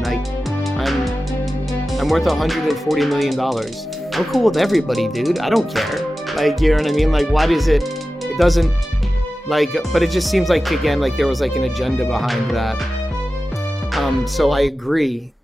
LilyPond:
<<
  \new Staff \with { instrumentName = "Violin section" } { \time 4/4 \key c \minor \tempo 4 = 147 <b b'>8 <c' c''>8 <d' d''>4 <b b'>4 <c' c''>8 r8 | <b b'>8 <c' c''>8 <d' d''>4 <b b'>4 <c' c''>8 <d' d''>8 | <c'' c'''>8 <d'' d'''>8 <ees'' ees'''>4 <c'' c'''>4 <d'' d'''>8 r8 | <c'' c'''>8 <d'' d'''>8 <ees'' ees'''>4 <c'' c'''>4 <d'' d'''>8 <ees'' ees'''>8 |
<b' b''>8 <c'' c'''>8 <d'' d'''>4 <b' b''>4 <c'' c'''>8 r8 | <b' b''>8 <c'' c'''>8 <d'' d'''>4 <b' b''>4 <c'' c'''>8 <d'' d'''>8 | <c'' c'''>8 <d'' d'''>8 <ees'' ees'''>4 <c'' c'''>4 <d'' d'''>8 r8 | <c'' c'''>8 <d'' d'''>8 <ees'' ees'''>4 <c'' c'''>4 <d'' d'''>8 <ees'' ees'''>8 |
<b' b''>8 <c'' c'''>8 <d'' d'''>4 <b' b''>4 <c'' c'''>8 r8 | }
  \new Staff \with { instrumentName = "String section" } { \time 4/4 \key c \minor << { <g g'>1~ | <g g'>1 | <g g'>1~ | <g g'>1~ |
<g g'>1~ | <g g'>2 r2 | r1 | r1 |
r1 | } \\ { <d b>1~ | <d b>1 | <ees c'>1~ | <ees c'>1 |
<d b>1~ | <d b>2 r2 | r1 | r1 |
r1 | } >> }
  \new Staff \with { instrumentName = "808-style bass" } { \clef bass \time 4/4 \key c \minor g,,4 g,8. b,,8. g,,4.~ | g,,8 g,,8 d,8. g,,16 r2 | r1 | r1 |
r1 | r1 | c,4 b,,8. c,8. c,4.~ | c,4 c,8. c8. c,8. c,8. |
g,,4 g,8. b,,8. g,,4. | }
  \new DrumStaff \with { instrumentName = "Drums" } \drummode { \time 4/4 hh8 hh8 hh8 hh8 <hc hh>8 hh8 hh8 hh8 | hh8 hho8 hh8 hh8 <hc hh>8 <hh ss>8 hh16 hc16 hh16 hh16 | hh8 hh32 hh32 hh32 hh32 hh8 hh8 <hc hh>8 hh8 hh32 hh32 hh32 hh32 hh8 | hh8 hh16 hh16 hh8 hh8 <hc hh>32 hh32 hh32 hh32 hh8 hh16 hc16 hh8 |
<hh bd>8 hh32 hh32 hh32 hh32 <hh bd>8 hh16 bd16 <hc hh>8 <hh bd>8 hh32 hh32 hh32 hh32 hh8 | \tuplet 3/2 { hh16 r16 r16 <hh bd>16 hh16 hh16 } <hh bd>8 hh16 bd16 <bd sn>4 r4 | cymc4 r4 hc4 r4 | r4 r4 hc8 ss8 r16 hc8. |
r4 r4 hc4 r4 | }
>>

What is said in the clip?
Like I'm I'm worth 140 million dollars. I'm cool with everybody, dude. I don't care. Like, you know what I mean? Like, why does it? It doesn't like, but it just seems like again, like there was like an agenda behind that. Um, so I agree